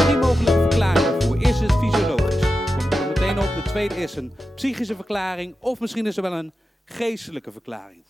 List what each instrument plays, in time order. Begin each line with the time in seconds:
Already playing: tonewheel organ E3 B3 G#4, horn section B3 E4 G#4, upright piano E4 G#4
0.00 clean electric guitar G#4 B4 E5, upright piano B4
0.22 fingered electric bass D#1, open hi-hat
0.47 fingered electric bass E1, upright piano E3 E4 G#4 C#5, closed hi-hat
0.71 fingered electric bass F#1, closed hi-hat
0.95 upright piano E4 G#4 C#5, clean electric guitar G#4 B4 E5, snare, closed hi-hat
1.20 fingered electric bass G#1, closed hi-hat
1.33 fingered electric bass A1
1.45 fingered electric bass B1, upright piano B4 G#5, kick, closed hi-hat
1.69 fingered electric bass G#1, upright piano D#5 B5, kick, closed hi-hat
1.93 clean electric guitar G#4 B4 E5, upright piano B4 G#5, snare, closed hi-hat
2.18 fingered electric bass F#1, tonewheel organ F#3 C#4 A4, upright piano F#4 G#4 C#5, kick, closed hi-hat
2.24 upright piano A4
2.31 closed hi-hat
2.42 horn section C#4 F#4 A4, kick, closed hi-hat
2.67 fingered electric bass F#1, closed hi-hat
2.78 horn section E4 G#4 B4, closed hi-hat
2.91 horn section F#4 A4 C#5, upright piano F#4 A4 C#5, clean electric guitar A4 C#5 F#5, snare, closed hi-hat
3.16 fingered electric bass G#1, horn section E4 G#4 B4, kick, closed hi-hat
3.29 fingered electric bass A1, clean electric guitar A4 C#5 F#5
3.41 fingered electric bass B1, horn section C#4 F#4 A4, upright piano F#4 A4 C#5, kick, closed hi-hat
3.65 fingered electric bass A1, upright piano F#4 A4 D#5, kick, closed hi-hat
3.90 upright piano F#4 A4 C#5, clean electric guitar A4 C#5 F#5, snare, closed hi-hat
4.14 fingered electric bass F1, tonewheel organ D#4, closed hi-hat
4.39 fingered electric bass F#1, upright piano F#4 A4 C#5, closed hi-hat
4.64 closed hi-hat
4.77 closed hi-hat
4.88 upright piano F#4 A4 D#5, clean electric guitar A4 C#5 F#5, snare, closed hi-hat
5.13 fingered electric bass E1, kick, closed hi-hat
5.26 fingered electric bass F#1
5.37 fingered electric bass G#1, upright piano F#4 A4 C#5, kick, closed hi-hat
5.62 fingered electric bass A1, upright piano F#4 A4 C#5, kick, closed hi-hat
5.86 upright piano F#4 A4 C#5, clean electric guitar A4 C#5 F#5, snare, closed hi-hat
6.12 fingered electric bass F1, kick, snare, closed hi-hat